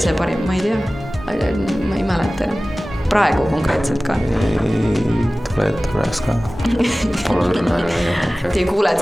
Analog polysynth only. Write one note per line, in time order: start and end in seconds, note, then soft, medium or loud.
0.04 2.19 C3 medium
0.04 2.19 D#4 medium
0.04 2.19 F4 medium
0.04 0.12 F#4 medium
0.12 2.23 G#4 medium
2.23 3.30 B3 medium
2.23 3.30 C#4 medium
2.23 3.31 D#4 medium
2.23 3.31 G#4 medium
3.31 4.39 A#3 medium
3.31 4.39 D#4 medium
3.31 4.39 F4 medium
3.31 4.39 G#4 medium
4.40 6.55 C#4 medium
4.40 6.55 D#4 medium
4.40 6.56 F#4 medium
4.40 6.56 G#4 loud
6.58 8.46 C#4 medium
6.58 8.46 D#4 medium
6.58 8.47 G#4 medium
6.58 8.47 A#4 medium
8.49 8.71 D#4 medium
8.49 8.71 F4 medium
8.49 8.71 G#4 medium
8.49 8.71 C#5 medium